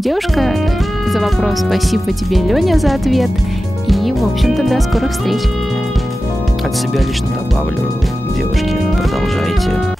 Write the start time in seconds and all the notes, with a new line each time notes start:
0.23 F4
0.28 F#1 A#2 F#3 G#3 D#4 A#4 G#5 D#6, kick, closed hi-hat
0.42 closed hi-hat
0.55 F#2, closed hi-hat
0.68 F4, kick, closed hi-hat
0.80 F#1 G#4, kick, snare
0.93 F#1
1.06 F#2, closed hi-hat
1.20 closed hi-hat
1.32 F#1 F#4, kick, closed hi-hat
1.57 F#2, closed hi-hat
1.71 closed hi-hat
1.83 F#2, kick, snare
1.96 closed hi-hat
2.09 F1, open hi-hat
2.22 closed hi-hat
2.33 F#1 A#2 F#3 G#3 D#4 C#6, kick, closed hi-hat
2.61 F#2, closed hi-hat
2.74 kick, closed hi-hat
2.86 F#1, kick, snare
2.99 F#1
3.12 F#2, closed hi-hat
3.25 closed hi-hat
3.38 F#1, kick, closed hi-hat
3.51 closed hi-hat
3.64 F#2 C#5, closed hi-hat
3.76 A#4, closed hi-hat
3.89 F#2 G#4, kick, snare
4.03 F#4
4.14 B1 B2 F#3 G#3 D#4 B4 D#6, open hi-hat
4.28 closed hi-hat
4.41 D#4, kick, closed hi-hat
4.54 closed hi-hat
4.67 B2, closed hi-hat
4.80 F4, kick, closed hi-hat
4.93 B1, kick, snare
5.06 B1
5.19 B2 G#4, closed hi-hat
5.32 snare, closed hi-hat
5.44 B1, kick, closed hi-hat
5.70 B2, closed hi-hat
5.83 closed hi-hat
5.95 B2, kick, snare
6.20 A#1 B2 F#3 G#3 D#4, open hi-hat
6.30 F4
6.35 closed hi-hat
6.48 B1, kick, closed hi-hat
6.61 closed hi-hat
6.73 B2, closed hi-hat
6.87 closed hi-hat
6.99 B1, kick, snare
7.12 B1, closed hi-hat
7.25 B2, closed hi-hat
7.39 closed hi-hat
7.51 B1, kick, closed hi-hat
7.77 B2, closed hi-hat
7.90 closed hi-hat
8.02 B2, kick, snare
8.16 closed hi-hat
8.27 F1 B2 F#3 G#3 D#4, open hi-hat
8.42 closed hi-hat
8.53 F#1 A2 F#3 G#3 D#4 A#4, kick, closed hi-hat
8.59 A#2
8.80 F#2, closed hi-hat
8.93 F4, kick, closed hi-hat
9.05 F#1 G#4, kick, snare
9.18 F#1
9.31 F#2, closed hi-hat
9.44 closed hi-hat
9.57 F#1 F#4, kick, closed hi-hat
9.70 closed hi-hat
9.82 F#2, closed hi-hat